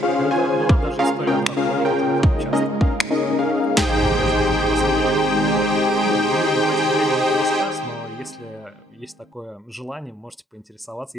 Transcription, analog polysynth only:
0.03 C#4 F4 G#4 C5 F5
0.31 C#4 F4 G#4 C5 G#5
0.69 C#4 F4 G#4 A#4 F5
0.99 C#4 F4 G#4 A#4 F5
1.27 C#4 F4 G#4 A#4 G5
1.57 C#4 F4 G#4 A#4 F5
1.85 C#4 F4 G#4 A#4 G5
2.23 C#4 D#4 G#4 A#4 D#5
2.53 C#4 D#4 G#4 A#4 D#5
2.81 C#4 D#4 G#4 A#4 F5
3.11 C#4 D#4 G#4 A#4 D#5
3.39 C#4 D#4 G#4 A#4 F5
3.77 D#4 G4 G#4 C5 G5

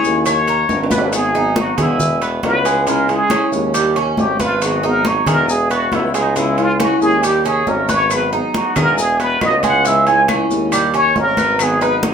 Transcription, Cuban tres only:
Already playing: G#4
0.26 C#5
0.48 A#4
0.91 B3
1.35 D#4
1.78 G#4
2.22 B3
2.65 G#3
2.87 G#3
3.31 C#4
3.74 G3
3.96 C#4
4.39 B4
4.83 D#4
5.27 G#4
5.71 B3
6.14 G#3
6.36 G#3
6.80 C#4
7.24 G3
7.46 C#4
7.89 B4
8.33 D#4
8.77 G#4
9.20 B3
9.64 G#3
9.85 G#3
10.29 C#4
10.72 G3
10.94 C#4
11.38 B4
11.81 D#4

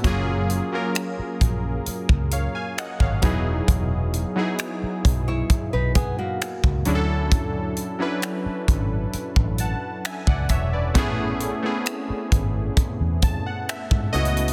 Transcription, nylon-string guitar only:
5.28 E4 C#5
5.73 D#4 B4
5.95 B3 G#4
6.18 A#3 F#4

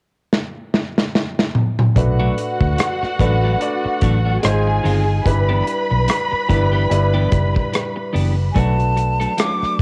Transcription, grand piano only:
1.95 A3 D4 F#4 B4
3.19 A3 D4 F#4 B4
3.60 A3 D4 F#4 D5
4.43 G#3 D#4 F4 C5
5.25 G3 D4 E4 B4
6.48 G3 D4 E4 B4
6.89 G3 D4 E4 B4
8.55 A3 D4 F#4 B4

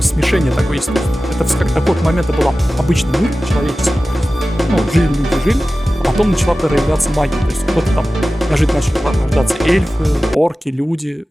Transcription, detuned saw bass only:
Already playing: B1
0.87 B1
1.14 B1
1.78 C#2
1.86 E2
2.05 B1
2.59 B1
3.78 B1
4.05 B1
4.41 A1
4.96 E1
5.50 E1
6.69 E1
6.96 E1
7.60 F#1
7.68 A1
7.86 A1
8.41 A1
9.60 A1
9.86 A1

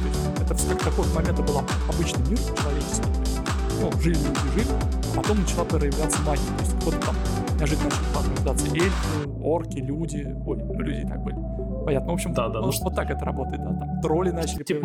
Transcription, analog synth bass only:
0.14 D2
0.59 D2
1.03 D2
1.14 D2
1.47 C2
1.92 D2
2.36 A1
2.81 A1
2.92 A1
3.25 A1
3.70 A1
4.14 A1
4.59 A1
4.70 A1
5.03 A1
5.48 A1
5.92 G1
6.36 G1
6.47 G1
6.81 G1
7.25 G1
7.70 G1
8.14 G1
8.25 G1
8.59 D2
9.03 G2
9.25 A1
12.81 D2

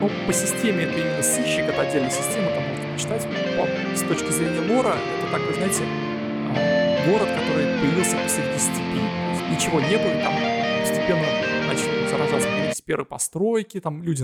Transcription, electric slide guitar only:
0.32 C5
0.52 C5
0.93 C5
1.33 D#5
1.74 C#5
2.04 F5
2.13 D5
3.36 D5
3.46 C5
3.76 A4
3.85 G4
4.18 A#4
4.46 C5
4.57 A#4
4.68 A4
4.97 G4
5.27 G#4
5.66 G4
5.75 F4
6.56 D5
6.97 C5
7.37 C5
7.80 A#4
7.99 A4
8.17 C5
9.83 D#5
10.23 G5
10.37 D#5
10.44 F5
10.63 D#5
11.24 D#5
11.43 C5
11.62 A#4
12.43 D#5

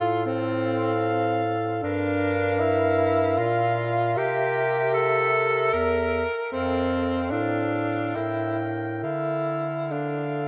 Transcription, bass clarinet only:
Already playing: A2
1.84 G2
3.39 A#2
4.17 C3
5.73 E2
6.52 F2
7.31 A2
8.16 A2
9.04 D3

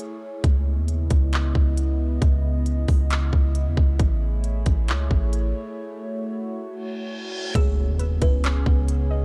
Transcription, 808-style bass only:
0.44 C#2
0.77 D#2
1.11 C#2
1.55 C#2
2.22 C#2
2.88 C#2
3.33 C#2
3.66 E2
3.77 C#2
4.00 A1
4.66 A1
4.88 C#2
5.11 A1
7.55 C#2
7.88 D#2
8.22 C#2
8.66 C#2

